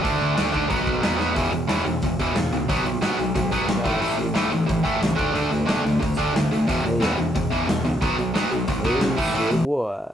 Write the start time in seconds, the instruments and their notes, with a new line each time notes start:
0.03 picked electric bass D2, distorted electric guitar D3 A3 D4, kick, open hi-hat
0.21 picked electric bass D2
0.35 picked electric bass D2, distorted electric guitar D3 A3 D4, snare, open hi-hat
0.52 distorted electric guitar D3 A3 D4, kick
0.68 picked electric bass B1, distorted electric guitar B2 F#3 B3, kick, open hi-hat
0.87 picked electric bass B1, kick
1.01 picked electric bass E2, distorted electric guitar B2 F#3 B3, snare, open hi-hat
1.18 distorted electric guitar B2 F#3 B3, snare
1.34 picked electric bass E1, distorted electric guitar E2 B2 E3, kick, open hi-hat
1.52 picked electric bass E1, distorted electric guitar E2 B2, open hi-hat
1.68 picked electric bass E1, distorted electric guitar E2 B2 E3, snare, open hi-hat
1.85 picked electric bass E1, distorted electric guitar E2 B2, open hi-hat
2.02 picked electric bass E1, distorted electric guitar E2 B2, kick, open hi-hat
2.19 picked electric bass E1, distorted electric guitar E2 B2 E3, kick, open hi-hat
2.35 picked electric bass E1, distorted electric guitar E2 B2, snare, open hi-hat
2.52 picked electric bass C#2, distorted electric guitar E2 B2, open hi-hat
2.69 picked electric bass B1, distorted electric guitar B2 F#3 B3, kick, open hi-hat
2.85 picked electric bass B1, distorted electric guitar B2 F#3, open hi-hat
3.01 picked electric bass A2, distorted electric guitar B2 F#3 B3, snare, open hi-hat
3.18 picked electric bass B1, distorted electric guitar B2 F#3, open hi-hat
3.35 picked electric bass B1, distorted electric guitar B2 F#3, kick, open hi-hat
3.51 picked electric bass B1, distorted electric guitar B2 F#3 B3, kick, open hi-hat
3.68 picked electric bass B1, distorted electric guitar B2 F#3, snare, open hi-hat
3.84 picked electric bass A1, distorted electric guitar A2 E3 A3, kick, open hi-hat
4.00 picked electric bass A1, distorted electric guitar A2 E3 A3, open hi-hat
4.17 picked electric bass A1, distorted electric guitar A2 E3, open hi-hat
4.34 picked electric bass A1, distorted electric guitar A2 E3 A3, snare, open hi-hat
4.51 picked electric bass A1, distorted electric guitar A2 E3, open hi-hat
4.66 picked electric bass A1, distorted electric guitar A2 E3, kick, open hi-hat
4.83 picked electric bass A1, distorted electric guitar A2 E3 A3, kick, open hi-hat
5.01 picked electric bass C#2, distorted electric guitar A2 E3, snare, open hi-hat
5.16 picked electric bass D2, distorted electric guitar D3 A3 D4, kick, open hi-hat
5.34 picked electric bass D2, distorted electric guitar D3 A3 D4, open hi-hat
5.51 picked electric bass D2, distorted electric guitar D3 A3, open hi-hat
5.66 picked electric bass B2, distorted electric guitar D3 A3 D4, snare, open hi-hat
5.83 picked electric bass D2, distorted electric guitar D3 A3, open hi-hat
6.00 picked electric bass D2, distorted electric guitar D3 A3, kick, open hi-hat
6.17 picked electric bass D2, distorted electric guitar D3 A3 D4, kick, open hi-hat
6.34 picked electric bass D2, distorted electric guitar D3 A3, snare, open hi-hat
6.51 picked electric bass A1, distorted electric guitar D3 A3, open hi-hat
6.67 picked electric bass E1, distorted electric guitar E2 B2 E3, kick, open hi-hat
6.84 picked electric bass E1, distorted electric guitar E2 B2, open hi-hat
7.00 picked electric bass E1, distorted electric guitar E2 B2 E3, snare, open hi-hat
7.17 picked electric bass E1, distorted electric guitar E2 B2, open hi-hat
7.35 distorted electric guitar E2 B2, kick, open hi-hat
7.50 picked electric bass E1, distorted electric guitar E2 B2 E3, kick, open hi-hat
7.67 picked electric bass E1, distorted electric guitar E2 B2, snare, open hi-hat
7.84 picked electric bass C#2, distorted electric guitar E2 B2, open hi-hat
8.01 picked electric bass B1, distorted electric guitar B2 F#3 B3, kick, open hi-hat
8.18 picked electric bass B1, distorted electric guitar B2 F#3, open hi-hat
8.34 picked electric bass A2, distorted electric guitar B2 F#3 B3, snare, open hi-hat
8.51 picked electric bass B1, distorted electric guitar B2 F#3, open hi-hat
8.68 picked electric bass B1, distorted electric guitar B2 F#3, kick, open hi-hat
8.84 picked electric bass B1, distorted electric guitar B2 F#3 B3, kick, open hi-hat
9.01 picked electric bass B1, distorted electric guitar B2 F#3, snare, open hi-hat
9.17 picked electric bass A1, distorted electric guitar A2 E3 A3, kick, open hi-hat
9.34 picked electric bass A1, distorted electric guitar A2 E3 A3, open hi-hat
9.51 picked electric bass A1, distorted electric guitar A2 E3, open hi-hat